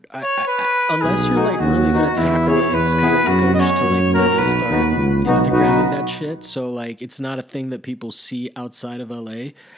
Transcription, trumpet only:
0.23 C#5
0.48 B4
1.02 G#4
1.53 G#4
1.60 F#4
2.17 E4
2.48 C#5
2.74 B4
3.27 F#4
3.54 D#5
3.60 C#5
4.14 A#4
4.38 B4
5.51 B4

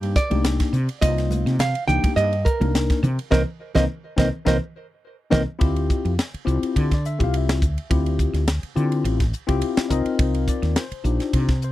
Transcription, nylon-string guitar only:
Already playing: G4
0.16 D5
1.01 D#5
1.60 F5
1.88 G5
2.16 D#5
2.45 A#4
3.31 A#4 C5 D#5
3.75 A#4 C5 D#5
4.18 A#4 C5 D#5
4.47 A#4 C5 D#5
5.31 A#4 C5 D#5

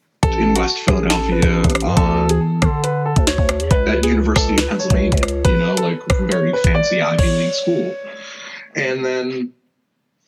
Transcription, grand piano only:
0.23 A4
0.55 F#4
0.88 G#4
1.10 A4
1.32 B4
1.97 A4
2.30 G#4
2.62 A4
2.83 B4
3.06 A4
3.27 C#5
3.71 B4
4.03 G#4
4.36 A4
4.58 B4
4.79 C#5
5.45 B4
5.77 A4
6.10 B4
6.31 C#5
6.53 B4
6.75 D5
7.18 C#5

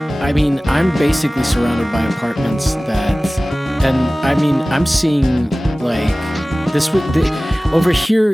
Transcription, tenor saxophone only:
Already playing: A#3
0.10 G#3
0.38 F#3
0.66 A#3
1.23 A#3
1.51 C#4
1.80 A#3
2.36 F#3
3.50 C#4
3.79 D#4
5.81 G#3
6.10 A#3
6.38 C#4
6.66 D#4
6.94 F#4
7.22 G#4
7.40 F#4

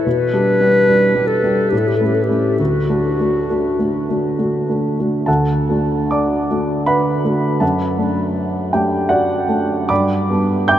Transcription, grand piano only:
0.06 B2
0.33 G3 D4 G4
0.60 G3 D4 G4
0.88 G3 D4 G4
1.14 G3 D4 G4
1.43 G3 D4 G4
1.72 A2
2.01 A3 C#4 E4
2.29 A3 C#4 E4
2.59 D2
2.89 A3 D4 F#4
3.20 A3 D4 F#4
3.50 A3 D4 F#4
3.79 A3 D4 F#4
4.09 A3 D4 F#4
4.39 A3 D4 F#4
4.69 A3 D4 F#4
5.00 A3 D4 F#4
5.26 D2 A4 F#5 A5
5.69 A3 D4 F#4
6.11 D5 A5 D6
6.50 A3 D4 F#4
6.86 B4 F#5 B5
7.24 A3 D4 F#4
7.60 F#2 A4 F#5 A5
7.98 A3 D4
8.73 A3 D4 G4 G5
9.09 F#4 D5 F#5
9.48 A3 D4
9.89 G2 D5 B5 D6
10.30 G3 B3 D4
10.68 G5 D6 G6

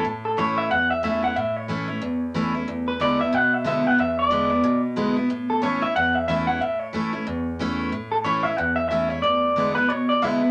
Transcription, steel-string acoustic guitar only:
0.05 A2
0.37 E3 A3 C#4 E4
0.71 E2
1.03 E3 A3 C#4 E4
1.23 C#4 E4
1.36 A2
1.68 E3 A3 C#4 E4
1.88 C#4 E4
2.02 E2
2.34 E3 A3 C#4 E4
2.55 C#4 E4
2.68 E2
3.00 D3 G#3 B3 E4
3.19 B3 E4
3.33 B2
3.64 D3 G#3 B3 E4
3.84 B3 E4
3.98 E2
4.30 D3 G#3 B3 E4
4.50 B3 E4
4.64 B2
4.96 D3 G#3 B3 E4
5.16 B3 E4
5.30 A2
5.62 E3 A3 C#4 E4
5.81 C#4 E4
5.96 E2
6.28 E3 A3 C#4 E4
6.48 C#4 E4
6.61 A2
6.93 E3 A3 C#4 E4
7.13 C#4 E4
7.27 E2
7.59 E3 A3 C#4 E4
7.92 A2
8.24 E3 A3 C#4 E4
8.44 C#4 E4
8.58 E2
8.91 E3 A3 C#4 E4
9.10 C#4 E4
9.24 E2
9.56 D3 G#3 B3 E4
9.75 B3 E4
9.90 B2
10.22 D3 G#3 B3 E4
10.42 B3 E4

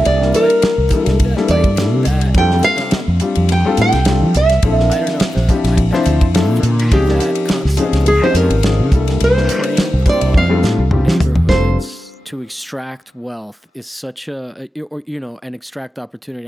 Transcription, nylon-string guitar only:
0.06 D5
0.36 A#4
1.51 D5
2.38 G5
2.64 F5
3.52 G5
3.81 G5
4.37 E5
4.78 D5
6.93 G4
8.08 G#4
8.24 C5
8.36 A#4
9.24 C5
10.09 D5
10.37 F5
11.49 C5

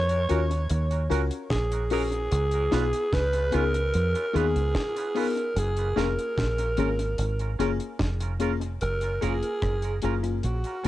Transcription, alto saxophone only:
Already playing: C#5
1.51 G#4
1.93 G#4
3.14 B4
3.56 A#4
4.37 G#4
5.18 A#4
5.58 G#4
5.99 A#4
8.82 A#4
9.23 G#4
10.45 F#4

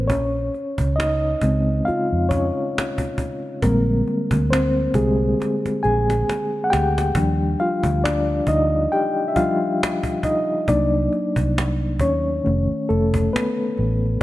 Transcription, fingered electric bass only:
Already playing: A1
0.11 A#1
0.79 C#2
1.43 C#2
1.89 muted fingered electric bass stroke
2.13 F2
3.64 A#1
4.32 D2
4.95 C2
5.65 muted fingered electric bass stroke
5.85 A#1
6.73 D2
7.16 D#2
7.85 D2
8.48 D2
10.69 C2
11.37 C2
12.01 D#2
12.47 F1
12.71 muted fingered electric bass stroke
12.90 F1
13.79 A1

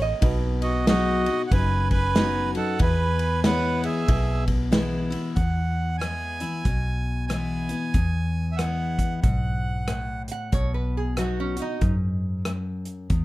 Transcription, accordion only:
0.62 F#4 D#5
0.88 F#4 D#5
1.47 F#5
1.52 B4 G#5
1.91 B4 G#5
2.57 A4 F#5
2.81 B4 G#5
3.45 B4 F#5
3.85 G#4 E5
5.36 F#5
5.98 G#5
7.27 G#5
8.52 E5
8.57 F#5
9.21 F#5

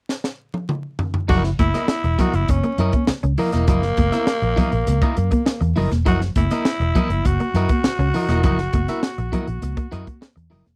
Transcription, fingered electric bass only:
1.29 F#1
1.59 F#1
2.04 E1
2.33 F#1
2.49 F#1
2.78 F#2
3.08 muted fingered electric bass stroke
3.23 C#2
3.53 E1
3.68 F#1
3.97 F#1
4.42 A#1
4.73 A#1
4.88 C#2
5.17 F#2
5.61 E2
5.76 F#1
5.92 E1
6.06 F#1
6.36 F#1
6.80 E1
7.10 F#1
7.25 F#1
7.54 F#2
7.85 muted fingered electric bass stroke
7.99 C#2
8.28 E1
8.44 F#1
8.73 F#1
9.18 A#1
9.48 A#1
9.62 C#2
9.93 F#2
10.36 E2
10.51 F#1
10.67 E1

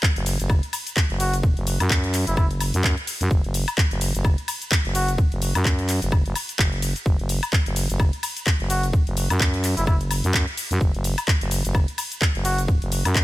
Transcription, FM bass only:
0.16 F#1
0.40 F#1
1.10 F#1
1.57 F#1
1.80 F#2
2.27 F#1
2.74 F#2
3.21 F#2
3.31 F#1
3.44 F#1
3.91 F#1
4.15 F#1
4.85 F#1
5.32 F#1
5.55 F#2
6.02 F#1
6.26 F#1
6.59 F#1
7.06 F#1
7.19 F#1
7.66 F#1
7.90 F#1
8.60 F#1
9.07 F#1
9.30 F#2
9.77 F#1
10.24 F#2
10.71 F#2
10.81 F#1
10.94 F#1
11.41 F#1
11.65 F#1
12.35 F#1
12.82 F#1
13.05 F#2

